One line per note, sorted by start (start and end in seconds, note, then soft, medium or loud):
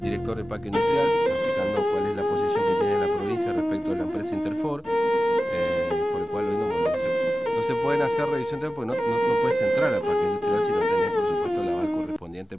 0.00 0.78 F1 medium
0.00 0.56 F4 medium
0.74 1.27 A#4 loud
1.26 1.78 C5 loud
1.77 2.15 G#4 loud
2.17 2.57 G#4 medium
2.55 2.82 A#4 loud
2.80 3.21 G#4 loud
3.20 3.59 F4 medium
3.57 3.83 D#4 medium
3.84 3.92 D#4 medium
3.91 4.01 F4 medium
4.00 4.10 D#4 medium
4.09 4.17 F4 medium
4.16 4.25 D#4 medium
4.23 4.34 F4 medium
4.32 4.61 D#4 medium
4.87 5.40 A#4 loud
5.39 5.92 C5 loud
5.90 6.28 G#4 loud
6.30 6.71 G#4 medium
6.70 6.87 A#4 loud
6.86 6.95 D#5 medium
6.94 7.47 C5 loud
7.45 8.73 A#4 medium
8.92 9.00 C5 medium
8.98 9.52 A#4 loud
9.51 10.02 C5 loud
10.03 10.38 G#4 loud
10.42 10.83 G#4 loud
10.81 11.08 A#4 loud
11.07 11.46 G#4 loud
11.45 11.85 F4 medium
11.83 12.08 D#4 medium
12.10 12.16 D#4 medium